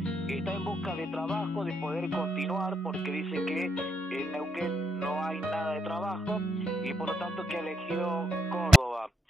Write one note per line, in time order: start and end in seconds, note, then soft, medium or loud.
0.00 0.88 F#2 soft
0.00 1.28 E3 soft
0.06 2.12 A#3 soft
0.47 3.77 F#4 soft
0.88 1.69 C#4 soft
1.29 2.12 E3 soft
1.70 2.12 C#4 soft
2.12 2.93 F#3 soft
2.12 2.95 D#5 medium
2.94 4.59 F#3 soft
3.36 5.43 C#4 soft
3.36 3.78 A#4 soft
3.77 5.43 A#4 medium
3.77 4.61 C#5 medium
4.19 5.01 D#4 soft
4.61 5.43 F#3 soft
4.61 5.02 B4 medium
5.02 5.43 D#4 soft
5.02 5.43 C#5 medium
5.43 7.50 G#2 soft
5.43 6.26 D#5 medium
6.27 7.90 F#3 soft
6.66 8.73 B3 soft
6.66 7.08 B4 medium
7.08 8.73 B4 medium
7.08 7.91 C#5 medium
7.49 8.30 D#4 soft
7.90 8.73 F#3 soft
7.90 8.32 B4 medium
8.31 8.73 D#4 soft
8.31 8.73 C#5 medium
8.73 8.76 E5 medium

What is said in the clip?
Está en busca de trabajo, de poder continuar, porque dice que en Neuquén no hay nada de trabajo y por lo tanto que ha elegido Córdoba.